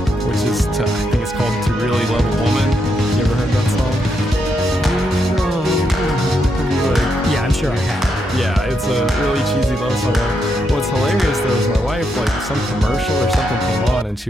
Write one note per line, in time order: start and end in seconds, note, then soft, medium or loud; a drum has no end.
0.00 4.28 G#4 medium
0.00 riser medium
0.06 0.28 G#1 loud
0.06 4.27 D#3 medium
0.06 4.28 G#3 medium
0.06 4.27 B3 medium
0.06 0.57 D#4 medium
0.06 0.59 G#4 loud
0.06 4.27 B4 medium
0.06 kick loud
0.06 closed hi-hat medium
0.06 mid tom medium
0.20 closed hi-hat medium
0.33 0.44 G#2 loud
0.33 open hi-hat loud
0.33 mid tom medium
0.46 0.57 G#2 medium
0.46 closed hi-hat medium
0.60 0.81 G#1 medium
0.60 1.10 D#4 medium
0.60 1.13 G#4 medium
0.60 kick loud
0.60 closed hi-hat medium
0.60 mid tom medium
0.73 closed hi-hat medium
0.86 1.08 G#2 medium
0.86 open hi-hat loud
0.86 mid tom medium
0.99 closed hi-hat medium
1.13 1.24 G#1 loud
1.13 1.63 G#4 medium
1.13 1.66 B4 loud
1.13 kick loud
1.13 closed hi-hat medium
1.13 mid tom medium
1.27 closed hi-hat medium
1.39 1.50 G#2 loud
1.39 open hi-hat loud
1.39 mid tom medium
1.52 1.64 G#2 loud
1.52 closed hi-hat medium
1.66 1.88 G#1 loud
1.66 2.16 B4 medium
1.66 2.21 D#5 loud
1.66 kick loud
1.66 closed hi-hat medium
1.66 mid tom medium
1.80 closed hi-hat medium
1.93 2.03 G#2 medium
1.93 open hi-hat loud
1.93 mid tom medium
2.06 2.17 G#2 medium
2.06 closed hi-hat medium
2.19 2.41 G#1 loud
2.19 3.75 D#4 medium
2.19 3.75 G#4 loud
2.19 kick loud
2.19 closed hi-hat medium
2.19 mid tom medium
2.32 closed hi-hat medium
2.32 mid tom medium
2.46 2.56 G#2 loud
2.46 open hi-hat loud
2.46 mid tom medium
2.59 2.70 G#2 medium
2.59 closed hi-hat medium
2.59 mid tom medium
2.72 2.94 G#1 medium
2.72 kick loud
2.72 closed hi-hat medium
2.72 mid tom loud
2.85 closed hi-hat medium
2.85 mid tom medium
2.99 3.20 G#2 medium
2.99 open hi-hat loud
2.99 mid tom medium
3.12 closed hi-hat medium
3.12 mid tom medium
3.25 3.47 G#1 medium
3.25 kick loud
3.25 closed hi-hat medium
3.25 mid tom loud
3.38 closed hi-hat medium
3.38 mid tom loud
3.52 3.63 G#2 medium
3.52 open hi-hat medium
3.52 mid tom medium
3.65 3.76 G#2 medium
3.65 closed hi-hat medium
3.65 mid tom medium
3.78 3.89 G#1 medium
3.78 kick loud
3.78 closed hi-hat medium
3.78 mid tom loud
3.92 closed hi-hat medium
3.92 mid tom loud
4.05 4.16 G#2 medium
4.05 open hi-hat loud
4.05 mid tom loud
4.18 4.29 G#2 medium
4.18 closed hi-hat medium
4.18 mid tom medium
4.32 4.53 F#1 loud
4.32 8.52 C#3 medium
4.32 8.52 F#3 medium
4.32 8.52 A#3 medium
4.32 8.52 F#4 medium
4.32 8.52 A#4 medium
4.32 5.34 A#4 loud
4.32 5.34 D#5 loud
4.32 kick loud
4.32 closed hi-hat loud
4.32 crash loud
4.46 closed hi-hat medium
4.58 4.69 F#2 loud
4.58 open hi-hat loud
4.71 4.82 F#2 medium
4.71 closed hi-hat medium
4.85 5.06 F#1 medium
4.85 kick loud
4.85 clap loud
4.85 closed hi-hat loud
4.99 closed hi-hat medium
5.11 5.33 F#2 medium
5.11 open hi-hat loud
5.25 closed hi-hat medium
5.37 5.48 F#1 loud
5.37 5.50 A#4 medium
5.37 5.49 C#5 loud
5.37 kick loud
5.37 closed hi-hat loud
5.51 closed hi-hat medium
5.64 5.75 F#2 loud
5.64 5.90 F#4 medium
5.64 5.89 A#4 medium
5.64 open hi-hat loud
5.78 5.88 F#2 loud
5.78 closed hi-hat medium
5.90 6.12 F#1 loud
5.90 6.41 F#4 medium
5.90 6.45 A#4 loud
5.90 kick loud
5.90 clap loud
5.90 closed hi-hat loud
6.03 closed hi-hat medium
6.17 6.28 F#2 medium
6.17 open hi-hat loud
6.31 6.41 F#2 medium
6.31 closed hi-hat medium
6.44 6.65 F#1 loud
6.44 6.69 C#4 medium
6.44 6.71 F#4 loud
6.44 kick loud
6.44 closed hi-hat medium
6.58 closed hi-hat medium
6.70 6.81 F#2 loud
6.70 6.96 E4 medium
6.70 6.98 G#4 medium
6.70 open hi-hat medium
6.84 6.94 F#2 loud
6.84 closed hi-hat medium
6.96 7.18 F#1 medium
6.96 8.00 C#4 medium
6.96 7.99 F#4 medium
6.96 kick loud
6.96 clap loud
6.96 closed hi-hat medium
7.11 closed hi-hat medium
7.23 7.45 F#2 medium
7.23 open hi-hat loud
7.36 closed hi-hat medium
7.50 7.71 F#1 medium
7.50 kick loud
7.50 closed hi-hat loud
7.64 closed hi-hat medium
7.76 7.87 F#2 medium
7.76 open hi-hat loud
7.90 8.01 F#2 medium
7.90 clap soft
7.90 closed hi-hat medium
8.03 8.14 F#1 loud
8.03 kick loud
8.03 clap loud
8.03 closed hi-hat medium
8.16 closed hi-hat medium
8.29 8.40 F#2 medium
8.29 open hi-hat loud
8.43 8.54 F#2 loud
8.43 closed hi-hat medium
8.56 8.78 G#1 loud
8.56 12.77 D#3 medium
8.56 12.77 G#3 medium
8.56 12.77 B3 medium
8.56 10.67 G#4 medium
8.56 12.77 B4 medium
8.56 9.59 B4 loud
8.56 9.66 D#5 loud
8.56 kick loud
8.56 closed hi-hat medium
8.70 closed hi-hat medium
8.83 8.94 G#2 loud
8.83 open hi-hat loud
8.96 9.07 G#2 loud
8.96 closed hi-hat medium
9.09 9.30 G#1 medium
9.09 kick loud
9.09 clap loud
9.09 closed hi-hat loud
9.23 closed hi-hat medium
9.35 9.57 G#2 medium
9.35 open hi-hat loud
9.49 closed hi-hat medium
9.63 9.73 G#1 loud
9.63 9.88 G#4 medium
9.63 9.90 C#5 loud
9.63 kick loud
9.63 closed hi-hat loud
9.77 closed hi-hat medium
9.89 10.00 G#2 loud
9.89 10.14 G#4 medium
9.89 10.15 B4 loud
9.89 open hi-hat loud
10.03 10.13 G#2 loud
10.03 closed hi-hat medium
10.16 10.37 G#1 loud
10.16 10.66 G#4 medium
10.16 10.68 B4 loud
10.16 kick loud
10.16 clap loud
10.16 closed hi-hat medium
10.29 closed hi-hat medium
10.42 10.53 G#2 medium
10.42 open hi-hat loud
10.55 10.66 G#2 medium
10.55 closed hi-hat medium
10.69 10.90 G#1 loud
10.69 14.02 F#4 medium
10.69 10.94 G#4 medium
10.69 10.96 B4 loud
10.69 kick loud
10.69 closed hi-hat loud
10.83 closed hi-hat medium
10.95 11.06 G#2 loud
10.95 11.20 E4 medium
10.95 11.22 G#4 medium
10.95 open hi-hat loud
11.08 11.19 G#2 medium
11.08 closed hi-hat medium
11.21 11.43 G#1 medium
11.21 12.25 G#4 medium
11.21 12.24 B4 loud
11.21 kick loud
11.21 clap loud
11.21 closed hi-hat medium
11.35 closed hi-hat medium
11.48 11.70 G#2 medium
11.48 open hi-hat loud
11.61 closed hi-hat medium
11.75 11.96 G#1 medium
11.75 kick loud
11.75 closed hi-hat medium
11.88 closed hi-hat medium
12.02 12.12 G#2 medium
12.02 open hi-hat loud
12.15 12.25 G#2 medium
12.15 clap soft
12.15 closed hi-hat medium
12.27 12.38 G#1 medium
12.27 kick loud
12.27 clap loud
12.27 closed hi-hat medium
12.42 closed hi-hat medium
12.55 12.65 G#2 medium
12.55 open hi-hat loud
12.68 12.79 G#2 loud
12.68 closed hi-hat soft
12.81 13.02 F#1 loud
12.81 14.02 C#3 medium
12.81 14.02 F#3 medium
12.81 14.02 A#3 medium
12.81 14.02 A#4 medium
12.81 13.84 C#5 loud
12.81 13.91 F#5 loud
12.81 kick loud
12.81 closed hi-hat loud
12.94 closed hi-hat medium
13.08 13.18 F#2 loud
13.08 open hi-hat loud
13.21 13.32 F#2 medium
13.21 closed hi-hat medium
13.34 13.55 F#1 medium
13.34 kick loud
13.34 clap loud
13.34 closed hi-hat loud
13.48 closed hi-hat soft
13.61 13.82 F#2 medium
13.61 open hi-hat loud
13.73 closed hi-hat medium
13.87 13.98 F#1 loud
13.87 14.02 A#4 medium
13.87 14.02 D#5 loud
13.87 kick loud
13.87 closed hi-hat loud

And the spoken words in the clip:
which is to, I think it's called To Really Love a Woman. You ever heard that song? To really love a woman like Yeah, I'm sure I have. Yeah. yeah, it's a really cheesy love song. What's hilarious though is my wife, like some commercial or something came on, and she